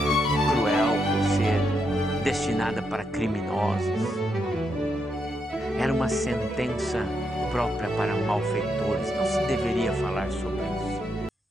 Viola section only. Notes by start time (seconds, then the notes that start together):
0.10 D4 A4
0.29 A3 F#4
0.48 D4 A4
0.67 D4 B4
1.07 D4 B4
1.46 C#4 A4
1.88 D4 A4
2.30 D4 A4
3.13 D3
3.24 E3
3.34 F#3
3.54 G3
3.73 F#3
3.94 A3
4.03 B3
4.15 A3
4.33 G3
4.44 F#3
4.53 E3
4.73 D3
5.52 A3 A4
6.30 E4
6.68 F#3
7.05 F#4
7.43 B4
7.63 A4
7.82 E3 G4
8.21 F#3 F#4
8.41 G3
8.60 A3 E4
8.80 E4
8.99 A3 F#4
9.20 G3
9.39 F#3
9.59 F#3
10.19 G3
10.59 B4
11.00 A3 A4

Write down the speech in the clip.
cruel, por ser destinada para criminosos. Era uma sentença própria para malfeitores, não se deveria falar sobre isso.